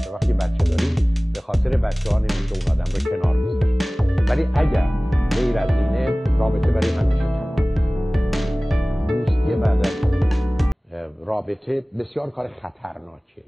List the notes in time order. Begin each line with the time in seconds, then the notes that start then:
Already playing: G4 B4 D5 E5
0.03 closed hi-hat
0.22 A1, kick, closed hi-hat
0.41 closed hi-hat
0.60 E2, kick, closed hi-hat
0.66 closed hi-hat
0.72 closed hi-hat
0.78 finger snap, snare, closed hi-hat
0.97 A1, kick, closed hi-hat
1.16 closed hi-hat
1.35 closed hi-hat
1.54 D1, kick, closed hi-hat
1.73 C1, kick
1.92 closed hi-hat
1.96 closed hi-hat
2.01 closed hi-hat
2.06 closed hi-hat
2.11 D1, kick, closed hi-hat
2.29 finger snap, snare, closed hi-hat
2.48 closed hi-hat
2.55 closed hi-hat
2.61 closed hi-hat
2.67 C1, kick, closed hi-hat
2.86 closed hi-hat
2.91 closed hi-hat
2.95 D2, closed hi-hat
3.00 closed hi-hat
3.05 A4
3.24 B1 B4, kick
3.43 B2
3.52 B1
3.61 B1 C5, kick
3.80 D5, finger snap, snare
3.99 F#2, kick
4.09 D5
4.18 B1 B4, kick
4.27 cross-stick
4.56 E1 D3 G4, kick
4.74 E1 E3 B4, kick
4.94 G3
5.03 B1
5.12 E1 B3 D5, kick
5.31 D4 E5, finger snap, snare
5.50 D3
5.60 E5
5.69 B1 E3 D5, kick
5.88 G3
6.07 C3 A4
6.25 A1 E3 C5, kick
6.44 A3
6.63 E2 D5, kick
6.82 C4 E5, finger snap, snare
7.01 A1 C3, kick
7.10 E5
7.20 E3 C5
7.39 A3
7.57 D1 D3 A4, kick
7.76 C1 E3 C5, kick
7.95 F#3
8.14 D1 A3 D5, kick
8.33 D4 E5, finger snap, snare
8.52 D3
8.62 E5
8.71 C1 E3 D5, kick
8.90 F#3
8.99 D2
9.09 D3 A4
9.27 B1 F#3 B4, kick
9.46 B2 A3
9.56 B1
9.65 B1 B3 C5, kick
9.84 D4 D5, finger snap, snare
10.03 F#2 D3, kick
10.12 D5
10.22 B1 F#3 B4, kick
10.31 cross-stick
10.41 A3
10.59 E1 D3 G4, kick, closed hi-hat